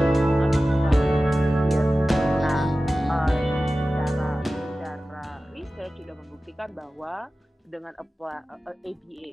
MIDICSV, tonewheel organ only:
0, 0, Header, 1, 2, 480
1, 0, Start_track
1, 0, Tempo, 785340
1, 560, Time_signature, 6, 3, 24, 8
1, 5231, End_track
2, 0, Start_track
2, 0, Title_t, "Tonewheel organ"
2, 0, Program_c, 0, 16
2, 0, Note_on_c, 0, 61, 54
2, 0, Note_on_c, 0, 64, 52
2, 0, Note_on_c, 0, 69, 81
2, 335, Note_on_c, 0, 71, 77
2, 344, Note_off_c, 0, 69, 0
2, 511, Note_on_c, 0, 74, 61
2, 530, Note_off_c, 0, 71, 0
2, 539, Note_off_c, 0, 64, 0
2, 540, Note_off_c, 0, 61, 0
2, 557, Note_off_c, 0, 74, 0
2, 557, Note_on_c, 0, 50, 46
2, 562, Note_on_c, 0, 69, 53
2, 563, Note_on_c, 0, 66, 56
2, 565, Note_on_c, 0, 54, 42
2, 565, Note_on_c, 0, 57, 50
2, 573, Note_on_c, 0, 73, 79
2, 1253, Note_off_c, 0, 50, 0
2, 1257, Note_off_c, 0, 54, 0
2, 1257, Note_off_c, 0, 57, 0
2, 1287, Note_on_c, 0, 52, 54
2, 1288, Note_on_c, 0, 68, 43
2, 1292, Note_on_c, 0, 58, 50
2, 1495, Note_off_c, 0, 69, 0
2, 1496, Note_off_c, 0, 66, 0
2, 1500, Note_off_c, 0, 73, 0
2, 1978, Note_off_c, 0, 52, 0
2, 1979, Note_off_c, 0, 68, 0
2, 1981, Note_off_c, 0, 58, 0
2, 2004, Note_on_c, 0, 50, 49
2, 2007, Note_on_c, 0, 54, 41
2, 2007, Note_on_c, 0, 74, 90
2, 2008, Note_on_c, 0, 66, 63
2, 2010, Note_on_c, 0, 59, 53
2, 2010, Note_on_c, 0, 71, 61
2, 2697, Note_off_c, 0, 50, 0
2, 2698, Note_off_c, 0, 54, 0
2, 2698, Note_off_c, 0, 66, 0
2, 2700, Note_off_c, 0, 59, 0
2, 2700, Note_off_c, 0, 71, 0
2, 2718, Note_on_c, 0, 71, 69
2, 2725, Note_on_c, 0, 62, 51
2, 2727, Note_on_c, 0, 66, 59
2, 2744, Note_off_c, 0, 74, 0
2, 3174, Note_off_c, 0, 71, 0
2, 3211, Note_on_c, 0, 50, 41
2, 3213, Note_on_c, 0, 54, 38
2, 3217, Note_on_c, 0, 59, 46
2, 3417, Note_off_c, 0, 62, 0
2, 3418, Note_off_c, 0, 66, 0
2, 3421, Note_off_c, 0, 50, 0
2, 3423, Note_off_c, 0, 54, 0
2, 3425, Note_off_c, 0, 59, 0
2, 3450, Note_on_c, 0, 64, 40
2, 3451, Note_on_c, 0, 76, 86
2, 3455, Note_on_c, 0, 56, 41
2, 3455, Note_on_c, 0, 68, 64
2, 3458, Note_on_c, 0, 71, 65
2, 3460, Note_on_c, 0, 59, 46
2, 4621, Note_off_c, 0, 76, 0
2, 4623, Note_off_c, 0, 68, 0
2, 4625, Note_off_c, 0, 71, 0
2, 4860, Note_off_c, 0, 64, 0
2, 4863, Note_off_c, 0, 56, 0
2, 4866, Note_off_c, 0, 59, 0
2, 5231, End_track
0, 0, End_of_file